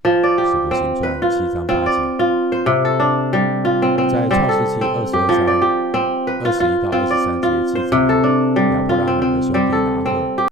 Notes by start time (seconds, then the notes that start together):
0.05 F3
0.23 D5
0.38 G4
0.71 C4
1.03 B4
1.22 F4
1.69 C4 F4
1.86 D5
2.19 F4
2.52 C5
2.66 C3
2.85 A4
3.00 D4
3.33 G3
3.65 F4
3.82 C4
3.98 C4
4.31 G3 C4
4.49 A4
4.81 C4
5.13 G4
5.29 F3
5.47 D5
5.62 G4
5.94 C4
6.27 B4
6.45 F4
6.60 F4
6.92 C4 F4
7.11 D5
7.43 F4
7.75 C5
7.92 C3
8.09 A4
8.24 D4
8.56 G3
8.89 F4
9.07 C4
9.22 C4
9.54 G3 C4
9.72 A4
10.06 C4
10.38 G4